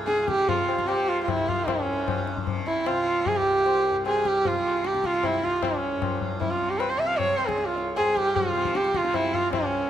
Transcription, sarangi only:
0.07 G#4
0.22 G#4
0.27 G4
0.48 F4
0.87 G4
1.08 F4
1.23 F4
1.29 E4
1.48 F4
1.69 C#4
2.67 E4
2.87 F4
3.27 G#4
3.37 G4
4.07 G#4
4.27 G4
4.47 F4
4.86 G4
5.06 F4
5.25 E4
5.44 F4
5.64 C#4
6.40 E4
6.50 F4
6.70 G4
6.78 B4
6.90 C5
6.99 E5
7.08 F5
7.18 C#5
7.37 C5
7.46 G#4
7.67 F4
7.97 G#4
8.16 G4
8.35 F4
8.76 G4
8.96 F4
9.15 E4
9.34 F4
9.53 C#4

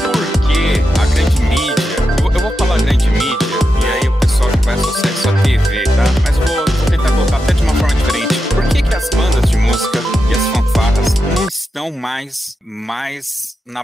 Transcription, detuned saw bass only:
0.34 G1
0.75 E2
0.96 D2
1.98 D1
2.59 A1
3.61 C2
4.22 G1
5.24 G2
5.85 C2
6.67 G1
7.48 D2
8.51 D1
9.12 A1
10.14 C2
10.75 G1

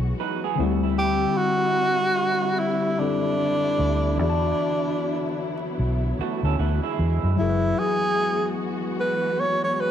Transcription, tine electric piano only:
Already playing: F#3 E4 G#4 C#5
0.55 D3 C4
0.60 G3 E4
2.98 D3 C4 E4 A4
4.17 E3 D4
4.21 F#4 G#4
4.30 A5
7.36 F#3 E4
7.41 G#4 A#4
7.49 B4

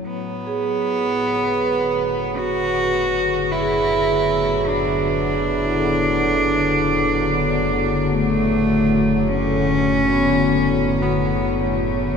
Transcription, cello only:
0.07 B3
2.38 F#4
3.52 E4
4.69 D4
8.13 A3
9.28 C#4
11.02 B3
11.60 A3

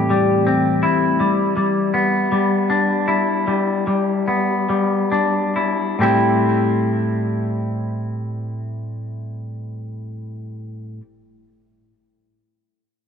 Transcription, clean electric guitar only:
Already playing: A2 E4 G4
0.10 G3
0.47 C4
0.83 E4
1.20 G3
1.57 G3
1.94 B3
2.32 G3
2.70 D4
3.08 E4
3.47 G3
3.87 G3
4.28 B3
4.69 G3
5.12 D4
5.56 E4
5.99 A2 G3 C4 G4
6.03 E4

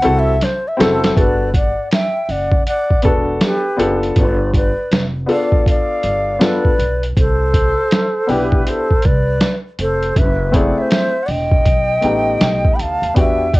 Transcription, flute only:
0.78 C5
1.15 D5
1.53 F#5
1.91 G5
2.24 G5
2.29 F#5
2.66 F#5
3.05 D5
3.43 B4
4.16 D5
4.55 D5
5.30 F5
5.66 F5
6.42 D5
7.17 C5
8.30 B4
8.68 C5
9.05 D5
9.80 C5
10.17 E5
10.54 F#5
10.78 E5
11.23 F#5
11.29 G5
12.73 B5
12.80 A5
13.17 G5
13.54 F#5

